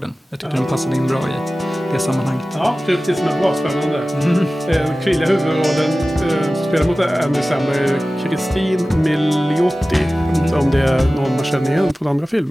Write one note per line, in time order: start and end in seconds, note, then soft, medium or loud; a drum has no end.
0.55 2.64 E3 medium
0.55 2.62 E3 medium
0.55 2.62 G3 medium
0.55 4.69 F#4 medium
0.55 2.62 B4 medium
0.55 cabasa medium
0.68 cabasa soft
0.94 cabasa medium
1.08 1.59 G3 soft
1.08 1.32 B3 medium
1.08 3.17 F#4 medium
1.08 cabasa medium
1.21 cabasa soft
1.33 2.69 B3 medium
1.47 cabasa medium
1.60 2.10 G3 medium
1.60 cabasa medium
1.73 cabasa soft
1.99 cabasa medium
2.12 2.69 G3 medium
2.12 cabasa medium
2.26 cabasa soft
2.52 cabasa medium
2.64 4.71 D3 medium
2.64 4.76 D3 medium
2.64 4.71 A3 medium
2.64 8.86 D5 medium
2.64 cabasa medium
2.78 cabasa soft
3.04 cabasa medium
3.16 3.67 A3 medium
3.16 3.42 D4 medium
3.16 4.78 F#4 medium
3.16 cabasa medium
3.30 cabasa soft
3.42 5.25 D4 medium
3.56 cabasa medium
3.68 4.19 A3 medium
3.68 cabasa medium
3.81 cabasa soft
4.08 cabasa medium
4.21 4.78 A3 medium
4.21 cabasa medium
4.34 cabasa soft
4.60 cabasa medium
4.72 6.81 C3 medium
4.72 6.79 E3 medium
4.72 6.79 C4 medium
4.72 6.79 G4 medium
4.72 kick loud
4.72 cabasa medium
4.86 cabasa soft
5.12 kick medium
5.12 cabasa medium
5.25 6.28 G3 soft
5.25 5.50 D4 medium
5.25 6.87 E4 medium
5.25 cabasa medium
5.39 cabasa medium
5.51 5.64 C4 medium
5.64 6.86 D4 soft
5.64 cabasa medium
5.77 6.86 E3 medium
5.77 cabasa medium
5.91 cabasa soft
6.00 kick medium
6.00 cabasa soft
6.08 cabasa soft
6.16 kick loud
6.16 cabasa medium
6.29 6.86 G3 medium
6.29 cabasa medium
6.43 cabasa soft
6.76 cabasa medium
6.81 8.90 B2 medium
6.81 8.88 F#3 medium
6.81 8.88 B3 medium
6.81 8.88 A4 medium
6.81 kick loud
6.81 cabasa medium
6.95 cabasa soft
7.02 cabasa soft
7.08 cabasa soft
7.15 cabasa soft
7.22 cabasa medium
7.34 8.37 A3 medium
7.34 7.58 D4 medium
7.34 9.19 F#4 medium
7.34 cabasa medium
7.47 cabasa soft
7.59 8.95 D4 medium
7.73 cabasa medium
7.86 9.19 F#3 medium
7.86 cabasa medium
8.00 cabasa soft
8.38 8.95 A3 medium
8.38 cabasa medium
8.50 kick medium
8.50 cabasa soft
8.78 cabasa medium
8.90 10.99 E2 medium
8.90 8.98 E2 medium
8.90 10.97 G3 medium
8.90 10.97 E4 medium
8.90 10.97 B4 medium
8.90 11.92 F#5 medium
8.90 kick medium
8.90 cabasa medium
9.04 cabasa soft
9.16 11.04 G3 medium
9.31 cabasa medium
9.56 cabasa medium
9.68 11.04 B3 medium
9.68 cabasa soft
9.81 10.65 E2 medium
9.81 kick medium
9.81 cabasa medium
9.94 10.98 E3 medium
9.94 kick loud
9.94 clap medium
9.94 cabasa medium
10.09 cabasa soft
10.21 kick soft
10.35 cabasa medium
10.47 cabasa medium
10.61 cabasa soft
10.72 10.88 D2 medium
10.87 cabasa medium
10.99 11.07 D2 medium
10.99 11.92 D3 medium
10.99 11.92 F#3 medium
10.99 11.92 D4 medium
10.99 11.92 A4 medium
10.99 kick medium
10.99 cabasa medium
11.25 11.92 A3 medium
11.38 cabasa medium
11.51 cabasa medium
11.65 cabasa medium
11.77 11.92 D4 medium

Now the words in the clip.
den. Jag tyckte Ja. den passade in bra i det sammanhanget. Ja, precis. Men bra. Spännande. Mm. Den kvinnliga huvudrollen eh, som spelar mot Andy Samberg är ju Christine Milioti. Jag vet Mm. inte om det är någon man känner igen från andra filmer.